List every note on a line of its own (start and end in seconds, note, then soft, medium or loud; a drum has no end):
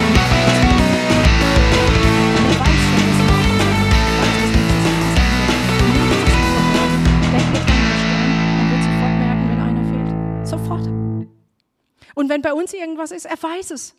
0.00 0.14 E2 medium
0.00 0.13 A2 loud
0.00 0.14 E3 loud
0.00 0.13 A3 medium
0.00 0.15 A3 loud
0.00 0.13 A4 medium
0.14 0.30 B1 loud
0.14 1.23 B2 loud
0.14 1.24 F#3 loud
0.14 1.25 B3 loud
0.14 0.22 F#4 medium
0.14 0.22 F#5 loud
0.14 kick loud
0.14 open hi-hat medium
0.31 0.45 B1 loud
0.31 0.61 E4 medium
0.31 0.63 E5 loud
0.31 kick medium
0.46 0.61 B1 loud
0.46 snare loud
0.46 open hi-hat medium
0.62 0.77 E2 loud
0.62 0.77 F#4 medium
0.62 0.79 F#5 medium
0.62 kick medium
0.70 kick medium
0.78 0.93 F#2 loud
0.78 0.92 D#4 medium
0.78 0.93 D#5 medium
0.78 kick loud
0.78 open hi-hat medium
0.93 1.08 B2 loud
0.93 1.23 D#4 medium
0.93 1.23 D#5 loud
1.09 1.24 G#1 medium
1.09 snare loud
1.09 open hi-hat medium
1.23 1.39 A1 medium
1.23 2.48 A2 loud
1.23 2.49 E3 loud
1.23 2.50 A3 loud
1.23 kick loud
1.40 1.54 A1 loud
1.40 1.55 C#4 medium
1.40 1.58 C#5 medium
1.40 open hi-hat medium
1.56 1.70 A1 loud
1.56 1.71 B3 medium
1.56 1.73 B4 medium
1.56 kick medium
1.71 1.86 F#1 medium
1.71 1.87 B3 medium
1.71 1.89 B4 medium
1.71 snare loud
1.71 open hi-hat medium
1.87 2.02 A1 medium
1.87 2.46 A3 medium
1.87 2.47 A4 medium
1.87 kick medium
1.95 kick medium
2.03 2.17 A1 medium
2.03 kick loud
2.03 open hi-hat medium
2.18 2.33 A1 loud
2.34 2.48 E1 medium
2.34 snare medium
2.50 2.64 F#1 medium
2.50 snare loud
2.65 2.80 G1 medium
2.65 3.90 G2 loud
2.65 3.91 D3 medium
2.65 3.91 G3 loud
2.65 kick loud
2.65 crash loud
2.81 2.95 G1 loud
2.81 open hi-hat medium
2.96 3.11 G1 medium
2.96 snare loud
2.96 open hi-hat medium
3.12 3.27 G1 medium
3.12 open hi-hat medium
3.20 3.29 A4 loud
3.28 3.43 G1 medium
3.28 3.41 G4 medium
3.28 kick loud
3.28 open hi-hat medium
3.41 3.58 G1 medium
3.41 3.50 A4 medium
3.41 kick medium
3.41 open hi-hat medium
3.51 3.60 A4 loud
3.58 3.74 G1 medium
3.58 3.72 G4 medium
3.58 snare loud
3.58 open hi-hat medium
3.72 3.90 G1 medium
3.72 3.81 A4 medium
3.72 open hi-hat medium
3.82 4.42 A4 medium
3.91 4.06 A1 medium
3.91 5.15 A2 loud
3.91 5.17 E3 loud
3.91 5.17 A3 loud
3.91 kick loud
3.91 open hi-hat medium
4.06 4.22 A1 medium
4.06 open hi-hat soft
4.22 4.37 A1 medium
4.22 snare loud
4.22 open hi-hat medium
4.38 4.53 A1 medium
4.38 open hi-hat medium
4.54 4.69 A1 medium
4.54 kick loud
4.54 open hi-hat medium
4.69 4.84 A1 medium
4.69 kick medium
4.69 open hi-hat medium
4.85 5.00 A1 medium
4.85 snare loud
4.85 open hi-hat medium
5.01 5.16 A1 medium
5.01 open hi-hat medium
5.16 5.32 B1 medium
5.16 6.25 B2 loud
5.16 6.26 F#3 loud
5.16 6.27 B3 medium
5.16 kick loud
5.16 open hi-hat medium
5.32 5.47 B1 loud
5.32 open hi-hat medium
5.48 5.62 B1 medium
5.48 snare loud
5.48 open hi-hat medium
5.63 5.78 B1 medium
5.63 open hi-hat medium
5.70 5.81 A4 loud
5.79 5.94 B1 medium
5.79 5.90 G4 loud
5.79 kick loud
5.79 open hi-hat medium
5.91 6.01 A4 medium
5.95 6.10 B1 medium
5.95 kick medium
5.95 open hi-hat medium
6.02 6.13 A4 loud
6.10 6.25 F#2 medium
6.10 6.22 G4 loud
6.10 snare loud
6.10 open hi-hat medium
6.24 6.41 E1 medium
6.24 7.51 E2 loud
6.24 6.33 A4 medium
6.24 kick loud
6.24 open hi-hat medium
6.28 7.52 B2 loud
6.28 7.53 E3 medium
6.33 6.94 B4 medium
6.41 6.57 E1 medium
6.41 open hi-hat medium
6.57 6.72 E1 loud
6.57 open hi-hat soft
6.73 6.88 E1 medium
6.73 snare loud
6.73 open hi-hat medium
6.89 7.04 E1 medium
6.89 open hi-hat medium
7.05 7.20 E1 medium
7.05 kick loud
7.05 snare medium
7.20 7.36 E1 medium
7.20 snare medium
7.37 7.51 E1 medium
7.37 snare medium
7.52 7.67 E1 medium
7.52 snare medium
7.68 11.06 A1 medium
7.68 11.18 A2 medium
7.68 11.20 E3 loud
7.68 11.21 A3 medium
7.68 kick loud
7.68 crash medium